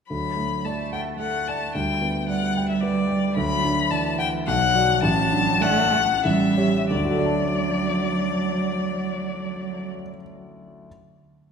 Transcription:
0.09 D2 F#3 B5
0.37 A3
0.65 A3 D5 A5
0.93 F#5 G5
1.19 A3 A4 F#5
1.48 D5 A5
1.75 D2 G3 G5
2.02 B3
2.29 G3 D5 F#5
2.57 G5
2.69 E5
2.81 B4 D5
3.10 D5
3.36 D2 F#3 B5
3.64 D4
3.91 E3 D5 A5
4.18 F#5 G5
4.45 B1 F#3 F#5
4.75 F#4 D5
5.02 A1 F#3 A5
5.32 D4
5.61 A3 D5 F#5
5.91 A3 F#5
6.23 A1 G3 E5
6.57 G4 C#5
6.90 D2 F#3 D5
6.97 D3
7.04 F#4
7.11 A4
7.18 D5
7.25 A5

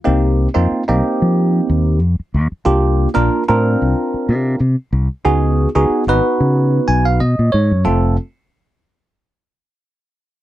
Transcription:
0.04 C2 A#3 C4 D#4 G4
0.54 F2 A#3 C4 D#4 F4
0.71 muted fingered electric bass stroke
0.88 C2 A#3 C4 D#4 G4
1.22 F3
1.70 D#2
2.01 F2
2.20 muted fingered electric bass stroke
2.34 D#2
2.52 muted fingered electric bass stroke
2.65 C2 A#3 D4 F4 G4
3.14 A#1 A#3 D4 F4 A#4
3.48 A2 C4 D4 F4 A#4
3.82 C2
4.14 muted fingered electric bass stroke
4.29 C3
4.60 C3
4.93 C2
5.25 C#2 B3 D#4 F#4 G#4
5.75 C#2 B3 D#4 F#4 G#4
5.90 muted fingered electric bass stroke
6.07 G#1 B3 D#4 F#4 B4
6.40 C#3
6.88 B1 G#5
7.05 F5
7.20 B2 D#5
7.39 A#2
7.52 G#2 C#5
7.71 F#2
7.85 F1 A3 C4 F4 A4

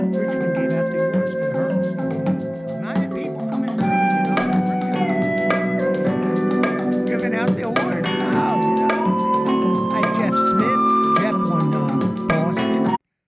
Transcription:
Already playing: E3 A3 C4 E4 F#4 C5 D5
0.00 F#3
0.12 C5, cabasa
0.28 C4, cabasa
0.41 D3, cabasa
0.56 C4
0.70 cabasa
0.86 cabasa
0.98 cabasa
1.14 low conga
1.26 cabasa
1.42 D3, cabasa
1.54 C4 E5, cabasa
1.70 F#3, cabasa
1.83 cabasa
1.98 C4, cabasa
2.11 D3, cabasa
2.26 C4, low conga
2.39 cabasa
2.55 cabasa
2.68 cabasa
2.84 cabasa
2.95 C4, low conga, cabasa
3.11 F#4, cabasa
3.24 D3, cabasa
3.40 A3, cabasa
3.52 C4, cabasa
3.68 A3, cabasa
3.78 F#3 G3 B3 D4 E4 B4 D5 G5, kick, closed hi-hat, cabasa
3.97 cabasa
4.09 E1, cabasa
4.25 D3, closed hi-hat, cabasa
4.37 B3 F#5, snare, closed hi-hat, cabasa
4.53 E1 E3, low conga
4.66 cabasa
4.81 B3, closed hi-hat, cabasa
4.92 D1 D3 G3 B3 D4 F#4 E5, closed hi-hat, cabasa
5.09 B3
5.22 kick, cabasa
5.38 B1, closed hi-hat, cabasa
5.50 snare, closed hi-hat, cabasa
5.79 E1 C5, cabasa
5.94 D3, closed hi-hat, cabasa
6.05 G3 B3 D4 F#4 D5, kick, closed hi-hat, cabasa
6.22 E3, cabasa
6.35 E1, cabasa
6.51 B3, closed hi-hat, cabasa
6.63 D3, snare, closed hi-hat, cabasa
6.79 E1 B3
6.92 cabasa
7.07 closed hi-hat, cabasa
7.19 D1, closed hi-hat, cabasa
7.48 kick, low conga, cabasa
7.64 B1 D3, closed hi-hat, cabasa
7.76 B3, snare, closed hi-hat, cabasa
7.92 E3
8.04 E1 G3 B3 D4 F#4, kick, cabasa
8.20 B3, closed hi-hat, cabasa
8.31 D3 A3 C4 E4 F#4 C5 A5, kick, closed hi-hat, cabasa
8.35 F#4
8.49 C4, cabasa
8.61 E1, cabasa
8.77 closed hi-hat, cabasa
8.90 B5, snare, closed hi-hat, cabasa
9.05 E1, low conga
9.19 cabasa
9.34 D3, closed hi-hat, cabasa
9.45 D1 A3 C4 E4 F#4 C6, closed hi-hat, cabasa
9.62 F#3
9.75 kick, cabasa
9.91 B1 C4, closed hi-hat, cabasa
10.03 D3, snare, closed hi-hat, cabasa
10.19 C4
10.32 E1 E6, cabasa
10.47 closed hi-hat, cabasa
10.58 A3 C4 E4 F#4 B5 D6, kick, closed hi-hat, cabasa
10.76 cabasa
10.88 E1, cabasa
11.04 D3, closed hi-hat, cabasa
11.16 C4, snare, closed hi-hat, cabasa
11.32 E1 F#3
11.45 cabasa
11.60 C4, closed hi-hat, cabasa
11.73 D1 D3, closed hi-hat, cabasa
11.89 C4, cabasa
12.01 kick, low conga, cabasa
12.17 B1, closed hi-hat, cabasa
12.30 snare, closed hi-hat, cabasa
12.57 E1 A3 C4 E4 F#4, kick, cabasa
12.73 D3, closed hi-hat, cabasa
12.84 E3 G3 B3 D4 D5 E5 A#5 B5, kick, closed hi-hat, cabasa
12.88 F#4

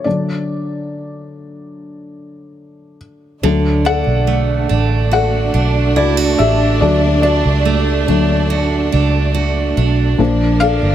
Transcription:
0.04 D3 F#3 D4 D5
3.43 D2 D3 F#3 A3 D4
3.85 D4 A4 F#5
4.07 B1
4.27 A3
4.69 A1 D4
5.11 F#4 A4 F#5
5.54 B1 D4
5.96 C#2 E4 F#4 D5
6.17 F#4
6.39 A1 D4 G4 E5
6.81 D2 F#3 A3 D4 F#4 D5
7.22 D4 F#4 D5
7.45 C#2
7.65 A3
8.07 D2 F#3 A3 D4
8.50 F#4
8.92 C#2 D4
9.35 F#4
9.77 B1 D4
10.18 A#1 F3 A#3 D4
10.60 D4 A4 F5
10.82 G1

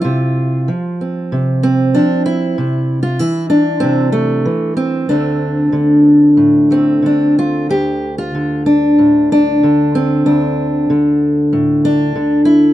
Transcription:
Already playing: E4
0.01 C3 F4
0.68 F3
1.01 C4
1.32 C3
1.63 C4
1.95 F3 D4
2.26 E4
2.58 C3
3.03 F4
3.19 E3 E4
3.50 D4
3.80 C3 C4
4.12 A3
4.45 E3
4.77 C4
5.09 D2 D3 A3 C4 D4
5.72 D3
6.37 A2
6.71 A3 C4
7.02 D3 D4
7.39 F4
7.69 D2 G4
8.18 F4
8.35 D3
8.66 D4
8.99 A2
9.32 D4
9.63 D3
9.95 C4
10.26 D2 D4
10.90 D3
11.53 A2
11.85 D4
12.16 D3
12.45 E4

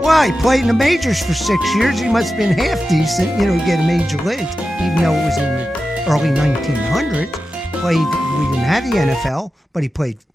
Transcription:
0.03 A#1 A#3 C#4 E4 F4 C6, high bongo, short guiro
0.22 C2 C3 E3 A#3 C4 E4 A#5, high bongo, long guiro
0.43 E3 A#3 C4 E4 G4 G#5, high bongo
0.62 G2 G5, low bongo, short guiro
0.81 E2 C4, low bongo, short guiro
0.85 E5
1.01 F2, muted nylon-string guitar stroke, long guiro
1.21 C2 F4, low bongo
1.41 F3 G#3 C4 F4 C6, low bongo, short guiro
1.60 F2 F3 G#3 C4 F4 G#4, low bongo, short guiro
1.81 F2 C3 F3 G#3 C4 F4 G#5, high bongo, long guiro
2.00 F3 G#3 C4 F4 F5
2.11 F2
2.21 F4 E5, high bongo, short guiro
2.40 C2, high bongo, short guiro
2.59 A#1 A#4, muted nylon-string guitar stroke, high bongo, long guiro
2.64 F5
2.80 F4, high bongo
2.84 G5
2.90 A#1
3.00 F3 A#3 C#4 F4, high bongo, low bongo, short guiro
3.04 F5
3.19 G2 A#3 C4 C#4 F4, high bongo, short guiro
3.25 F5
3.39 C2 C3 E3 A#3 C4 E4, high bongo, long guiro
3.44 G5
3.59 E3 A#3 C4 E4
3.69 C2
3.79 high bongo, short guiro
3.99 G2 C5, high bongo, short guiro
4.19 F2, muted nylon-string guitar stroke, high bongo, long guiro
4.38 F4, high bongo
4.49 F2
4.58 F3 G#3 C4 F4 C5 G#5, high bongo, low bongo, short guiro
4.78 F2 F3 G#3 C4 F4, high bongo, short guiro
4.97 F2 C3 F3 G#3 C4 F4, high bongo, long guiro
5.01 F5
5.17 F3 G#3 F4
5.28 F2
5.37 F4 C#5, high bongo, short guiro
5.56 C2, high bongo, short guiro
5.75 A#1 A#4 E5, muted nylon-string guitar stroke, high bongo, long guiro
5.95 F4 F5, high bongo
6.06 A#1
6.16 F3 A#3 C#4 F4 C#5, high bongo, low bongo, short guiro
6.35 A#1 A#3 C4 C#4 F4, high bongo, short guiro
6.55 C2 C3 E3 A#3 C4 E4 E5, high bongo, long guiro
6.75 E3 A#3 C4 E4
6.85 C2
6.94 high bongo, short guiro
7.14 E2 C5, high bongo, short guiro
7.33 F2, muted nylon-string guitar stroke, high bongo, long guiro
7.53 F4, high bongo
7.64 F2
7.72 F3 G#3 C4 F4 C5 E6, high bongo, low bongo, short guiro
7.92 F2 F3 G#3 C4 F4 C6, high bongo, short guiro
8.12 F2 C3 F3 G#3 C4 F4, high bongo, long guiro
8.32 F3 G#3 C4 F4
8.43 F2
8.52 F4 G5, high bongo, short guiro
8.72 C2, high bongo, short guiro
8.92 A#1 A#4 G#5, muted nylon-string guitar stroke, high bongo, long guiro
9.12 F4 A#5, high bongo
9.22 A#1

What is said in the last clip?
Well, he played in the majors for six years. He must have been half decent, you know, to get a major leagues, even though it was in the early 1900s. Played. We didn't have the NFL, but he played,